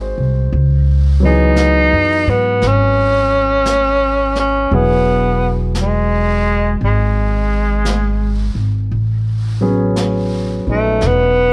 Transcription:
Already playing: G#1 G#3 C4 D#4 F#4 G#4
0.01 C5
0.18 C2
0.51 C#2, brush sweep
1.20 E3 F#3 B3
1.25 D#4 G#4
1.56 brush sweep, snare, hi-hat pedal
1.93 F#2
2.27 G#2 B3
2.62 G#1, brush sweep, snare
2.68 C#4
3.66 brush sweep, snare, hi-hat pedal
4.35 snare
4.40 C#4
4.70 E1 F#3 B3 E4 G#4, brush sweep
4.75 B3
5.75 brush sweep, snare, hi-hat pedal
5.81 G#3
6.79 G#1, brush sweep
6.85 G#3
7.85 brush sweep, snare, hi-hat pedal
8.55 G#1
8.90 A1, brush sweep
9.61 F#3 B3 C#4 G#4
9.96 brush sweep, snare, hi-hat pedal
10.66 A#1 B3 D#4
10.71 A3
11.01 E1, brush sweep, snare
11.06 B3

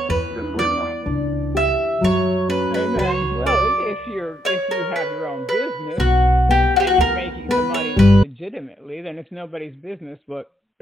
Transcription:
0.09 E2 E3 B4
0.56 B3 D5
1.06 C#2 D4
1.55 G4 E5
2.01 F#2 F#3 C#5
2.49 C#4 B4
2.74 B4
2.95 C#2 F#4 C#5
3.46 A#4 D5
4.45 C#5
4.71 A#4
4.96 B4
5.49 B4
5.98 B1 B3 F#4
6.49 B3 G4
6.76 F#4 G4
6.87 F#4
6.98 D2 B3 A#4
7.49 B3 B4
7.74 C#5
7.96 G1 G3 B4

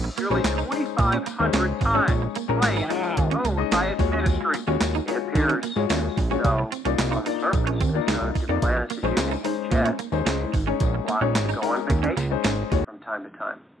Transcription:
0.04 muted clean electric guitar stroke
0.17 A#3, closed hi-hat, tambourine
0.30 A#1 G#3 C#4 D#4 C5, tambourine
0.44 C#2, muted clean electric guitar stroke, snare, clap, closed hi-hat, tambourine
0.58 D#4, tambourine
0.72 G#3 C#4 D#4 C5, open hi-hat
0.85 tambourine
0.98 A#2, muted clean electric guitar stroke, kick, closed hi-hat, tambourine
1.12 C#4, closed hi-hat
1.26 A#3, closed hi-hat, tambourine
1.40 D#2 G#3 C4 D#4 C5
1.47 C#4
1.53 C#2 C#4, snare, clap, closed hi-hat, tambourine
1.81 G#1, muted clean electric guitar stroke, kick, open hi-hat, tambourine
1.94 G#3 C#4 D#4 C#5
2.08 A#1, kick, closed hi-hat, tambourine
2.22 muted clean electric guitar stroke
2.35 A#3, closed hi-hat, tambourine
2.48 A#1 G#3 C#4 D#4 A#4
2.62 G#1, muted clean electric guitar stroke, snare, clap, closed hi-hat, tambourine
2.76 D#4, tambourine
2.89 G#3 C#4 D#4 F4, open hi-hat
3.03 tambourine
3.17 D#2, muted clean electric guitar stroke, kick, closed hi-hat, tambourine
3.31 C#4, closed hi-hat
3.44 C#2 A#3, closed hi-hat, tambourine
3.57 G#3 C#4 D#4 D#5
3.71 G#1 C#4, snare, clap, closed hi-hat, tambourine
3.98 D#2 G#3 F4 F#4 C#5, muted clean electric guitar stroke, kick, open hi-hat, tambourine
4.13 C#4
4.26 kick, closed hi-hat, tambourine
4.41 muted clean electric guitar stroke
4.53 A#3, closed hi-hat, tambourine
4.67 D#2 G#3 C#4 F4 F#4 C#5, tambourine
4.81 D#2, muted clean electric guitar stroke, snare, clap, closed hi-hat, tambourine
4.95 D#4, tambourine
5.08 G#3 D#4 F4 F#4 C#5, open hi-hat
5.35 D#3, muted clean electric guitar stroke, kick, closed hi-hat, tambourine
5.49 C#4, closed hi-hat
5.63 A#3, closed hi-hat, tambourine
5.76 G#2 G#3 F4 F#4 C#5, tambourine
5.89 D#2 C#4, snare, clap, closed hi-hat, tambourine
6.17 A#1, muted clean electric guitar stroke, kick, open hi-hat, tambourine
6.31 G#3 C#4 F4 F#4 C#5, tambourine
6.44 C2, kick, closed hi-hat, tambourine
6.58 muted clean electric guitar stroke
6.72 C4, closed hi-hat, tambourine
6.85 C2 A#3 C#4 D#4 F4 D5, closed hi-hat, tambourine
6.98 C2, muted clean electric guitar stroke, snare, clap, closed hi-hat, tambourine
7.12 D#4, tambourine
7.26 A#3 D4 D#4 F4 D5, open hi-hat
7.33 D#4
7.40 tambourine
7.53 A#1, muted clean electric guitar stroke, kick, closed hi-hat, tambourine
7.67 C#4, closed hi-hat
7.81 D#2 C4, kick, closed hi-hat, tambourine
7.95 A#3 D4 F4 D5
8.01 D#4
8.08 C#2 D#4, snare, clap, closed hi-hat, tambourine
8.21 C2
8.35 muted clean electric guitar stroke, kick, open hi-hat, tambourine
8.49 F2 A#3 D#4 F4 D5
8.62 A#1, kick, closed hi-hat, tambourine
8.77 muted clean electric guitar stroke
8.90 A#3, closed hi-hat, tambourine
9.03 A#1 G#3 C#4 D#4 C5, tambourine
9.17 C#2, muted clean electric guitar stroke, snare, clap, closed hi-hat, tambourine
9.31 D#4, tambourine
9.44 G#3 C#4 D#4 C5, open hi-hat
9.71 A#2, muted clean electric guitar stroke, kick, closed hi-hat, tambourine
9.85 C#4, closed hi-hat
9.99 A#3, closed hi-hat, tambourine
10.12 D#2 G#3 C#4 D#4 C5, tambourine
10.26 C#2 C#4, snare, clap, closed hi-hat, tambourine
10.54 G#1, muted clean electric guitar stroke, kick, open hi-hat, tambourine
10.67 G#3 C#4 D#4 C#5
10.80 A#1, kick, closed hi-hat, tambourine
10.94 muted clean electric guitar stroke
11.08 A#3, closed hi-hat, tambourine
11.21 A#1 G#3 C#4 D#4 C#5
11.35 G#1, muted clean electric guitar stroke, snare, clap, closed hi-hat, tambourine
11.49 D#4, tambourine
11.62 G#3 C#4 D#4 A#4, open hi-hat
11.76 tambourine
11.90 D#2, muted clean electric guitar stroke, kick, closed hi-hat, tambourine
12.03 C#4, closed hi-hat
12.17 C#2 A#3, closed hi-hat, tambourine
12.31 G#3 C#4 D#4 C5
12.44 G#1 C#4, snare, clap, closed hi-hat, tambourine
12.72 D#2 G#3 F4 F#4 C#5, muted clean electric guitar stroke, kick, open hi-hat, tambourine

